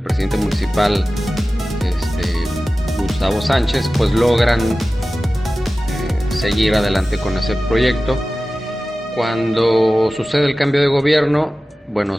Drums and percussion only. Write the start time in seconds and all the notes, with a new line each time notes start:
0.10 kick, closed hi-hat, shaker
0.20 closed hi-hat
0.31 open hi-hat, shaker
0.42 closed hi-hat, shaker
0.52 kick, snare, closed hi-hat, shaker
0.63 closed hi-hat
0.74 open hi-hat, mid tom, shaker
0.85 closed hi-hat, shaker
0.95 kick, closed hi-hat, shaker
1.06 closed hi-hat
1.17 open hi-hat, shaker
1.27 closed hi-hat, mid tom, shaker
1.38 kick, snare, closed hi-hat, shaker
1.49 closed hi-hat
1.60 open hi-hat, shaker
1.70 closed hi-hat, shaker
1.81 kick, closed hi-hat, shaker
1.92 closed hi-hat
2.02 kick, open hi-hat, shaker
2.13 closed hi-hat, shaker
2.24 kick, snare, closed hi-hat, shaker
2.35 closed hi-hat
2.45 open hi-hat, shaker
2.56 closed hi-hat, shaker
2.67 kick, closed hi-hat, shaker
2.77 closed hi-hat
2.88 kick, open hi-hat, shaker
2.99 closed hi-hat, shaker
3.10 kick, snare, closed hi-hat, shaker
3.20 closed hi-hat, mid tom
3.31 open hi-hat, shaker
3.42 closed hi-hat, shaker
3.52 kick, closed hi-hat, shaker
3.63 closed hi-hat
3.74 open hi-hat, shaker
3.85 closed hi-hat, shaker
3.95 kick, snare, closed hi-hat, shaker
4.06 closed hi-hat
4.17 open hi-hat, mid tom, shaker
4.27 closed hi-hat, shaker
4.38 kick, closed hi-hat, shaker
4.49 closed hi-hat
4.60 open hi-hat, shaker
4.70 mid tom, shaker
4.81 kick, snare, closed hi-hat, shaker
4.92 closed hi-hat
5.02 open hi-hat, shaker
5.13 closed hi-hat, shaker
5.24 kick, closed hi-hat, shaker
5.35 closed hi-hat
5.45 kick, open hi-hat, shaker
5.56 closed hi-hat, shaker
5.67 kick, snare, closed hi-hat, shaker
5.77 closed hi-hat
5.88 open hi-hat, mid tom, shaker
5.99 closed hi-hat, shaker
6.10 kick, closed hi-hat, shaker
6.20 closed hi-hat
6.31 kick, open hi-hat, mid tom, shaker
6.42 closed hi-hat, shaker
6.52 kick, snare, closed hi-hat, shaker
6.63 closed hi-hat, mid tom
6.74 open hi-hat, shaker
6.85 closed hi-hat, shaker
6.95 kick, crash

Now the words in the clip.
presidente municipal, este, Gustavo Sánchez, pues logran eh, seguir adelante con ese proyecto. Cuando sucede el cambio de gobierno, bueno,